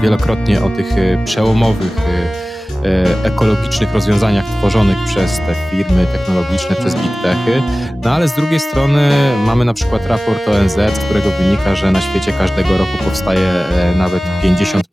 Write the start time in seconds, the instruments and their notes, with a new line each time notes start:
Already playing: fm bass A#2, grand piano D4, alto saxophone D4
0.19 alto saxophone A#3, grand piano D4, kick, closed hi-hat
0.37 fm bass A#1
0.55 grand piano F#4, closed hi-hat
0.90 fm bass A#1, grand piano F4, kick, closed hi-hat
1.26 alto saxophone G#3, snare
1.44 fm bass G#1, snare
1.62 alto saxophone A#3, grand piano D4, snare
1.80 snare
1.96 fm bass D#2, tenor saxophone A#3, grand piano A#4, kick, closed hi-hat
2.33 closed hi-hat
2.69 fm bass C#2, grand piano F#4, closed hi-hat
2.86 fm bass C#2
3.04 fm bass A#1, tenor saxophone C#4, grand piano D#4, snare, closed hi-hat
3.40 tenor saxophone C#4, grand piano F#4, snare, closed hi-hat
3.76 tenor saxophone D#4, grand piano F4, kick, closed hi-hat
4.11 tenor saxophone F4, snare, closed hi-hat
4.46 fm bass A#1, grand piano D#4, closed hi-hat
4.82 grand piano D#4, kick, closed hi-hat
5.17 fm bass A#1, tenor saxophone D#4, grand piano F4, snare, closed hi-hat
5.36 fm bass D#2
5.54 grand piano D#4, closed hi-hat
5.89 fm bass B1, tenor saxophone C#4, grand piano G#4, kick, closed hi-hat
6.25 closed hi-hat
6.42 fm bass D#2
6.61 grand piano F#4, closed hi-hat
6.78 fm bass B2
6.96 grand piano D#4, tenor saxophone F4, snare, closed hi-hat
7.31 fm bass B2, grand piano F#3, closed hi-hat
7.67 grand piano F4, kick, closed hi-hat
7.85 fm bass B1
8.03 tenor saxophone D#4, closed hi-hat
8.39 grand piano D#4, closed hi-hat
8.74 kick, snare, closed hi-hat
9.10 tenor saxophone B3, grand piano F4, snare, closed hi-hat
9.45 fm bass G#1, grand piano D#4, closed hi-hat
9.81 fm bass F#1, tenor saxophone A#3, grand piano A#4, kick, closed hi-hat
10.16 closed hi-hat
10.52 fm bass D#2, grand piano F#4, closed hi-hat
10.69 fm bass D#2
10.87 fm bass C#2, tenor saxophone C#4, grand piano D#4, snare, closed hi-hat
11.24 grand piano F4, closed hi-hat
11.58 tenor saxophone D#4, grand piano D#4, kick, closed hi-hat
11.94 tenor saxophone F4, closed hi-hat
12.29 fm bass C#2, grand piano C#4, tenor saxophone D#4, closed hi-hat
12.65 grand piano C#4, tenor saxophone F#4, kick, snare, closed hi-hat
13.00 fm bass C#2, tenor saxophone C#4, grand piano D#4, snare, closed hi-hat
13.17 fm bass F#1
13.36 tenor saxophone C#4, grand piano C#4, snare, closed hi-hat
13.70 fm bass D#2, tenor saxophone D#4, grand piano A#4, kick, closed hi-hat
14.06 snare, closed hi-hat
14.23 fm bass F2
14.41 grand piano F4, kick, snare, closed hi-hat
14.58 fm bass D#3
14.77 grand piano D#4, snare, closed hi-hat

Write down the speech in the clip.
wielokrotnie o tych przełomowych, ekologicznych rozwiązaniach tworzonych przez te firmy technologiczne, przez big techy, no ale z drugiej strony mamy na przykład raport ONZ, z którego wynika, że na świecie każdego roku powstaje nawet 50